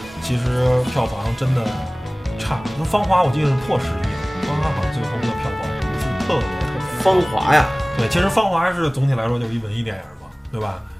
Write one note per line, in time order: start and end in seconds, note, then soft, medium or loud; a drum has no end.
0.00 0.25 A2 medium
0.00 0.44 E3 medium
0.00 1.88 E4 medium
0.00 0.66 G#4 medium
0.00 0.25 B4 medium
0.07 0.44 C#4 soft
0.07 closed hi-hat soft
0.17 0.32 E2 medium
0.24 0.44 A2 medium
0.24 0.44 E5 medium
0.24 closed hi-hat soft
0.44 0.77 E1 medium
0.44 1.65 E3 medium
0.44 0.84 C#5 medium
0.44 kick loud
0.44 closed hi-hat medium
0.66 1.25 G#4 medium
0.66 kick medium
0.66 closed hi-hat medium
0.83 1.01 E2 medium
0.83 2.22 B3 medium
0.83 1.04 B4 medium
0.83 snare medium
0.83 closed hi-hat medium
1.05 1.25 C#5 medium
1.05 kick medium
1.05 snare soft
1.05 closed hi-hat medium
1.25 2.23 G#4 medium
1.25 1.45 B4 medium
1.25 kick medium
1.25 closed hi-hat medium
1.45 1.54 E2 medium
1.45 2.26 B2 medium
1.45 1.65 D5 medium
1.45 closed hi-hat soft
1.65 1.73 B1 medium
1.65 1.84 E3 medium
1.65 2.05 F#5 medium
1.65 snare medium
1.65 closed hi-hat medium
1.74 1.82 D2 medium
1.84 2.00 E1 medium
1.84 2.05 F#3 medium
1.84 closed hi-hat soft
2.03 2.20 G#1 medium
2.03 2.26 G#3 medium
2.03 2.25 B4 medium
2.03 closed hi-hat soft
2.25 2.57 A1 medium
2.25 3.22 A2 medium
2.25 2.45 C#5 medium
2.25 kick medium
2.25 closed hi-hat medium
2.43 2.52 C#4 medium
2.43 2.65 A4 medium
2.43 kick medium
2.43 snare soft
2.43 closed hi-hat medium
2.52 3.42 E4 soft
2.62 2.72 A2 medium
2.62 4.03 E3 medium
2.62 snare medium
2.62 closed hi-hat medium
2.66 2.85 C#5 medium
2.85 3.16 A1 medium
2.85 3.25 E5 medium
2.85 kick medium
2.85 closed hi-hat medium
3.02 3.12 F#4 medium
3.02 kick medium
3.02 closed hi-hat medium
3.12 4.01 G#4 soft
3.23 3.40 A1 medium
3.23 3.79 A2 medium
3.23 4.05 G#4 medium
3.23 3.45 C#5 medium
3.23 closed hi-hat soft
3.43 4.01 E4 soft
3.43 3.65 A4 medium
3.43 snare soft
3.63 4.02 C#4 soft
3.63 3.84 B4 medium
3.63 mid tom soft
3.75 3.90 E2 medium
3.80 4.00 A2 medium
3.80 floor tom medium
3.85 4.05 E5 medium
4.00 4.20 D2 medium
4.00 5.61 D3 medium
4.00 4.84 F#4 medium
4.00 4.59 A4 medium
4.00 kick loud
4.00 crash loud
4.05 4.44 D5 medium
4.22 4.65 D4 medium
4.22 kick medium
4.22 snare soft
4.22 closed hi-hat medium
4.35 4.58 F#2 medium
4.43 5.86 C#4 medium
4.43 4.63 G#4 medium
4.43 snare medium
4.43 closed hi-hat medium
4.60 4.79 F#2 medium
4.60 4.83 A4 medium
4.60 4.80 C#5 medium
4.60 kick medium
4.60 snare soft
4.60 closed hi-hat medium
4.65 6.40 F#3 medium
4.65 5.02 D4 medium
4.81 5.06 D3 medium
4.81 5.03 F#4 medium
4.81 4.90 C#5 medium
4.81 kick medium
4.81 closed hi-hat medium
4.85 5.22 F#4 medium
5.01 5.41 D4 medium
5.01 5.22 B4 medium
5.01 5.23 D5 medium
5.01 closed hi-hat medium
5.13 5.29 B2 medium
5.20 5.61 A2 medium
5.20 5.62 F#4 medium
5.20 5.81 A4 medium
5.20 5.62 A4 medium
5.20 snare medium
5.20 closed hi-hat medium
5.33 5.48 C#2 medium
5.42 5.80 D4 medium
5.42 closed hi-hat medium
5.62 5.79 D2 medium
5.62 5.80 D3 medium
5.62 7.02 F#4 soft
5.62 5.82 C#5 medium
5.62 closed hi-hat medium
5.79 5.98 D2 medium
5.79 7.40 D3 medium
5.79 6.01 D4 medium
5.79 6.78 F#4 medium
5.79 6.02 A4 medium
5.79 kick loud
5.79 closed hi-hat medium
6.01 6.40 D4 medium
6.01 6.21 E5 medium
6.01 kick medium
6.01 snare soft
6.01 closed hi-hat medium
6.11 6.35 F#2 medium
6.20 7.80 C#4 medium
6.20 6.42 D5 medium
6.20 snare loud
6.20 closed hi-hat medium
6.40 6.56 F#2 medium
6.40 8.19 F#3 medium
6.40 6.59 D4 medium
6.40 6.81 A4 medium
6.40 kick medium
6.40 snare soft
6.40 closed hi-hat medium
6.60 6.84 D3 medium
6.60 6.80 D4 medium
6.60 kick loud
6.60 closed hi-hat medium
6.77 7.38 A4 medium
6.77 7.00 B4 medium
6.77 closed hi-hat medium
6.81 7.21 D4 medium
6.92 7.07 B2 medium
7.00 7.40 A2 medium
7.00 7.41 F#4 medium
7.00 7.20 D5 medium
7.00 snare medium
7.00 closed hi-hat medium
7.11 7.26 C#2 medium
7.20 7.58 D4 medium
7.20 7.40 B4 medium
7.20 closed hi-hat medium
7.40 7.56 D2 medium
7.40 7.58 D3 medium
7.40 7.60 F#4 medium
7.40 7.60 A4 medium
7.40 closed hi-hat medium
7.57 7.75 C#2 medium
7.57 8.20 C#3 medium
7.57 8.37 F#4 medium
7.57 8.17 C#5 medium
7.57 8.00 C#5 medium
7.57 kick loud
7.57 closed hi-hat loud
7.80 8.19 C#4 medium
7.80 kick medium
7.80 closed hi-hat medium
7.91 8.14 C#2 medium
7.99 8.37 A3 medium
7.99 8.19 G#4 medium
7.99 snare loud
7.99 closed hi-hat loud
8.16 8.34 C#2 medium
8.16 8.37 E3 medium
8.16 8.37 C#4 soft
8.16 8.37 A4 medium
8.16 8.37 D5 loud
8.16 kick medium
8.16 closed hi-hat medium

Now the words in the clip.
其实票房真的差。因为《芳华》我记得是破十亿了嘛，《芳华》好像最后的票房不是特别特别的。芳华呀，对，其实《芳华》是总体来说就是一文艺电影嘛，对吧？